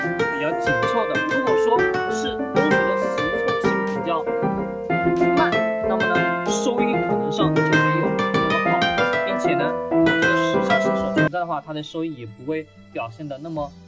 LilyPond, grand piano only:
\new Staff \with { instrumentName = "Grand piano" } { \time 4/4 \key f \major \tempo 4 = 191 <f f'>8 <bes bes'>4 <f' f''>4 <bes bes'>4 <ees' ees''>8~ | <ees' ees''>8 <c' c''>4 <fis fis'>4 <a a'>4 <d' d''>8 | \key g \minor <g g' g''>8 <g g' g''>4 <bes bes' d''>4 <bes bes' d''>4 <g g' g''>8~ | <g g' g''>8 <bes bes' c''>4 <bes bes' c''>8 <g g' g''>8 <bes bes' c''>4 <f f' f''>8 |
<f f' f''>8 <f f' f''>4 <a a' c''>4 <a a' c''>4 <f f' f''>8~ | <f f' f''>8 <aes aes' bes'>4 <aes aes' bes'>8 <f f' f''>8 <aes aes' bes'>4 <ees ees' ees''>8 | <ees ees' ees''>8 <ees ees' ees''>4 <g g' bes'>4 <g g' bes'>4 <f f' f''>8~ | <f f' f''>8 <b b' d''>4 <b b' d''>8 <f f' f''>8 <b b' d''>4 <e e' e''>8 |
<e e' e''>8 <e e' e''>4 <g g' b'>4 <g g' b'>4 <ees ees' ees''>8 | }